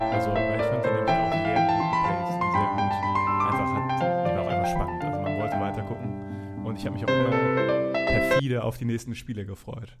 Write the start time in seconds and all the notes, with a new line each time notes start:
Already playing: A2 F5 G5 A5
0.00 E5
0.12 A2 C5 F5
0.36 A2 C5 E5
0.59 A2 A#4 D5
0.84 A2 A4 C5
1.08 E3 E5 G5
1.32 E3 E5
1.45 F5
1.56 E3 G5
1.69 A5
1.80 E3 C6
1.93 B5
2.04 F3 F5 A5
2.29 F3
2.41 C6
2.54 G2 G5 B5
2.78 G2 G5
2.91 A5
3.03 G2 B5
3.15 C6
3.27 G2 E6
3.40 D6
3.52 C3 G5 C6
3.77 C3 A5
3.89 G5
4.01 F3 C5 F5
4.25 F3 D5
4.38 E5
4.50 F3 F5
4.64 G5
4.76 F3 B5
4.88 A5
5.01 D3 F5
5.13 D5
5.26 D3 E5
5.40 F5
5.52 G2 E5 G5
5.79 G2
6.04 G2
6.30 G2
6.57 G2
6.83 G2
7.08 C3 C5
7.20 B4
7.32 A4
7.45 B4
7.57 G3 C4 E4 C5
7.69 D5
7.94 E5
8.07 G3 C4 E4 E5
8.31 C5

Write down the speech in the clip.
Also, weil ich fand die nämlich auch sehr gut gepaced und sehr gut einfach hat, die war auch einfach spannend. Also man wollte weiter gucken und ich habe mich auch immer perfide auf die nächsten Spiele gefreut.